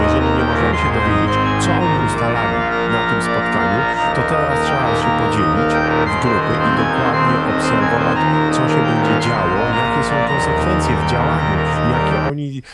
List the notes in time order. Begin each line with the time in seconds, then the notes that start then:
Already playing: D#1 D#2 D#4
0.02 D#5
0.20 A#3 A#4
0.38 G5
0.47 A#2
0.55 A#4
0.73 G#1 G#2 C6
0.91 C5
1.01 D#4
1.09 D#5
1.27 C4 C5
1.45 G#5
1.53 D#3
1.62 C5
1.80 A#1 A#2 A#5
1.98 A#4
2.16 D5
2.34 A#3 A#4
2.52 F5
2.60 F3
2.70 A#4
2.88 A#3 A#5
3.05 A#4
3.23 D5
3.41 A#3 A#4
3.59 F5
3.68 F3
3.77 A#4
3.96 D#1 D#2 A#5
4.13 A#4
4.31 D#5
4.48 A#3 A#4
4.65 G5
4.76 A#2
4.85 A#4
5.02 A#3 A#5
5.19 A#4
5.37 D#5
5.55 A#3 A#4
5.73 G5
5.82 A#2
5.89 A#4
6.06 D#1 D#2 C6
6.24 C5
6.41 D#5
6.59 C4 C5
6.77 G#5
6.86 D#3
6.94 C5
7.12 C4 C6
7.29 C5
7.47 D#5
7.63 C4 C5
7.81 G#5
7.89 D#3
7.98 C5
8.15 D#1 D#2 A#5
8.32 A#4
8.49 D#5
8.67 A#3 A#4
8.84 G5
8.94 A#2
9.02 A#4
9.19 G#1 G#2 C6
9.37 C5
9.55 D#5
9.72 A#1 A#2 A#5
9.90 A#4
10.08 D5
10.28 D#1 D#2 A#5
10.46 A#4
10.55 D#4
10.63 D#5
10.82 G3 A#4
11.01 G5
11.09 A#2
11.18 A#4
11.37 G3 A#5
11.56 A#4
11.65 D#4
11.74 D#5
11.92 G3 A#4
12.11 G5
12.20 A#2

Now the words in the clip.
jeżeli nie możemy się dowiedzieć, co oni ustalali na tym spotkaniu, to teraz trzeba się podzielić w grupy i dokładnie obserwować, co się będzie działo, jakie są konsekwencje w działaniu, jakie oni